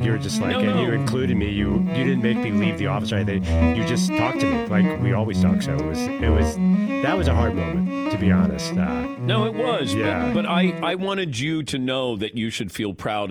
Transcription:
cello
Already playing: B2
0.13 C#3
0.30 A3
0.44 B3
0.58 G#3
0.75 E3
0.89 C#3
1.06 A2
1.21 F#2
1.38 D#2
1.54 C#2
1.72 F#3
1.88 E3
2.04 F#3
2.18 A3
2.36 B3
2.50 G#3
2.64 E3
2.81 C#3
2.96 A2
3.13 G#2
3.28 F#2
3.45 E2
3.62 B3
3.79 E3
3.94 F#3
4.10 D#4
4.25 E4
4.38 C#4
4.54 A#3
4.70 F#3
4.84 D#3
4.99 B2
5.15 G#2
5.31 F#2
5.47 G#3
5.64 C#3
5.79 D#3
5.93 B3
6.09 C#4
6.23 D#2
6.41 A#3
6.55 F#3
6.73 G#3
6.89 C#4
7.07 D#4
7.21 E2
7.40 A#3
7.57 E3
7.73 F#3
7.89 C#4
8.06 D#4
8.20 F#2
8.38 G#3
8.54 E3
8.71 F#3
8.87 B3
9.04 C#4
9.20 B2
9.37 A#3
9.54 D#3
9.70 E3
9.86 C#4
10.03 D#4
10.17 B3
10.34 G#3
10.49 F#3
10.67 E3
10.85 D#3

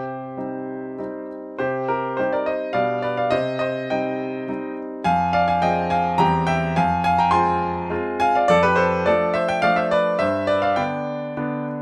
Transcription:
grand piano
Already playing: C3 G4 C5
0.37 G3 C4 D#4
0.98 G3 C4 D#4
1.59 C3 G4 C5
1.88 G4 A#4
2.17 G3 C4 D#4 G4 C5
2.33 A#4 D5
2.46 C5 D#5
2.73 B2 G3 D4 D5 F5
3.02 B4 D5
3.17 D5 F5
3.31 C3 C5 D#5
3.59 C5 D#5
3.90 G3 C4 D#4 D#5 G5
4.48 G3 C4 D#4
5.04 F2 F5 G#5
5.33 D5 F5
5.48 F5 G#5
5.62 F3 C4 G#4 D#5 G5
5.90 F5 G#5
6.18 E2 G3 C4 G4 G5 A#5
6.47 E5 G5
6.76 F2 F5 G#5
7.04 F5 G#5
7.19 G5 A#5
7.31 G#3 C4 F4 G#5 C6
7.90 G#3 C4 F4
8.20 F5 G#5
8.35 D5 F5
8.48 F2 A4 D5
8.63 G4 B4
8.76 A4 C5
9.06 F3 A3 D4 A4 D5
9.34 C5 E5
9.48 E5 G5
9.62 F3 A3 D4 D5 F5
9.76 C5 E5
9.91 B4 D5
10.19 G2 C5 E5
10.47 B4 D5
10.62 D5 F5
10.76 D3 B3 D4 D5 G5
11.37 D3 B3 D4

